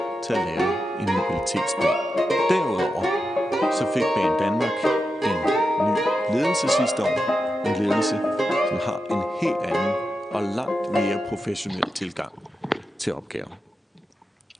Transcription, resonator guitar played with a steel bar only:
0.00 0.34 A#4 medium
0.00 0.89 C#5 medium
0.34 0.41 F#4 medium
0.34 0.41 A#4 medium
0.59 1.03 F4 medium
0.59 1.06 G#4 medium
1.07 1.51 G#4 medium
1.07 1.56 C5 loud
1.56 1.78 A#4 medium
1.56 1.79 C#5 medium
1.81 2.13 C#5 medium
1.81 2.13 F5 loud
2.17 2.22 C5 medium
2.17 2.23 D#5 medium
2.30 2.73 A#4 medium
2.30 2.78 C#5 loud
2.78 2.85 F#4 medium
2.78 2.85 A#4 medium
3.03 3.47 F4 medium
3.03 3.51 G#4 medium
3.52 3.95 G4 medium
3.52 4.01 C5 loud
4.00 4.55 A#4 medium
4.00 4.56 C#5 medium
4.60 4.82 G#4 medium
4.60 4.85 C5 medium
4.85 4.94 G4 medium
4.85 4.96 A#4 medium
5.22 5.44 G#4 medium
5.22 5.47 C5 medium
5.47 5.91 G4 medium
5.47 5.96 A#4 medium
5.95 6.39 G#4 medium
5.95 6.40 C5 medium
6.43 6.65 A#4 medium
6.43 6.67 C#5 medium
6.67 7.00 C5 medium
6.67 7.04 F5 medium
7.04 7.15 C5 medium
7.04 7.16 D#5 medium
7.16 7.61 G#4 medium
7.16 7.65 C5 loud
7.65 7.71 F#4 medium
7.65 7.72 A#4 medium
7.90 8.34 D#4 medium
7.90 8.38 G#4 medium
8.39 8.49 G#4 medium
8.39 8.50 C5 medium
8.51 9.68 C5 medium
8.51 9.68 D#5 medium
9.74 10.66 G#4 medium
9.74 10.37 C#5 medium
10.37 10.66 C5 medium
10.95 11.28 F5 medium

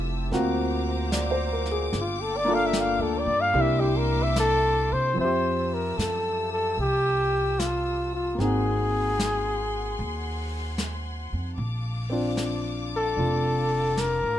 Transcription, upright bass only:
0.00 0.29 F1 medium
0.31 1.88 D2 medium
1.93 2.96 G1 medium
2.99 3.25 D2 medium
3.26 3.52 G2 medium
3.54 4.88 C2 medium
4.92 5.16 C3 medium
5.17 5.94 F2 medium
5.98 6.75 F#2 medium
6.78 8.34 C2 medium
8.39 9.94 G#1 medium
9.99 11.28 D#2 medium
11.33 11.56 F2 medium
11.58 13.13 A#1 medium
13.17 14.20 F1 medium
14.23 14.39 A1 medium

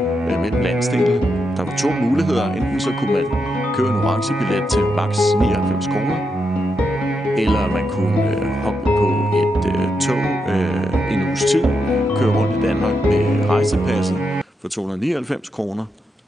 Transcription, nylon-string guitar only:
0.00 0.15 B3 medium
0.30 0.45 E4 medium
0.52 0.84 B3 medium
0.99 1.14 G#4 medium
1.21 1.53 C#4 medium
1.67 1.83 F#4 medium
1.90 2.22 C#4 medium
2.37 2.53 F#4 medium
2.60 2.92 C#4 medium
3.08 3.24 G#4 medium
3.54 3.86 B3 medium
4.02 4.34 E4 medium
4.48 4.64 B3 medium
4.71 4.87 G#4 medium
4.94 5.10 C#4 medium
5.18 5.33 G#4 medium
5.63 5.94 C#4 medium
6.09 6.41 F#4 medium
6.56 6.71 C#4 medium
6.79 6.94 A#4 medium
7.01 7.17 C#4 medium
7.25 7.40 G#4 medium
7.71 8.02 B3 medium
8.16 8.47 E4 medium
8.63 8.78 B3 medium
8.86 9.01 G#4 medium
9.09 9.24 C#4 medium
9.32 9.47 G#4 medium
9.78 10.09 C#4 medium
10.24 10.55 F#4 medium
10.70 10.86 C#4 medium
10.93 11.09 A#4 medium
11.17 11.33 C#4 medium
11.40 11.56 G#4 medium
11.87 12.19 B3 medium
12.34 12.65 E4 medium
12.81 12.96 B3 medium
13.04 13.19 G#4 medium
13.27 13.43 C#4 medium
13.50 13.65 G#4 medium
13.96 14.26 C#4 medium

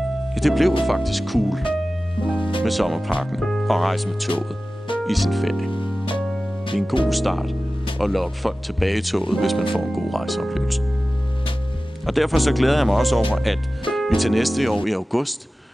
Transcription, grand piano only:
0.00 0.48 E5 medium
0.42 1.62 G3 soft
0.42 1.64 A#3 soft
0.49 1.65 C#4 soft
0.49 1.67 E4 soft
0.49 0.76 E5 medium
0.78 1.68 E5 medium
1.65 2.56 D#5 medium
2.17 5.15 G#3 soft
2.17 5.17 C4 soft
2.24 5.19 D#4 soft
2.29 5.21 G5 soft
2.54 3.38 C5 medium
3.42 4.84 G#4 medium
4.89 6.11 A#4 medium
5.14 6.94 A#3 soft
5.18 6.96 C#4 soft
5.18 6.98 F4 soft
5.24 7.00 G4 soft
6.11 6.94 C#5 medium
6.96 8.78 A#3 soft
6.96 8.78 D#4 soft
6.96 8.78 E4 soft
6.96 8.78 G#4 soft
6.96 8.45 D#5 medium
9.31 12.31 G#3 soft
9.31 12.31 C4 soft
9.37 12.33 D#4 soft
9.37 10.23 C5 medium
9.42 12.37 G5 soft
10.28 10.57 G#4 medium
12.32 14.10 A#3 soft
12.32 14.11 C4 soft
12.32 14.11 D#4 soft
12.36 14.12 F#4 soft
12.99 13.81 C5 medium
13.87 14.03 G#4 medium
14.12 14.84 A3 soft
14.12 14.84 C4 soft
14.12 14.84 D#4 soft
14.12 14.84 F#4 soft

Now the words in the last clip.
ja, det blev faktisk cool med sommerparken og rejse med toget i sin ferie. Det er en god start at lokke folk tilbage i toget, hvis man får en god rejseoplevelse. Og derfor så glæder jeg mig også over, at vi til næste år i august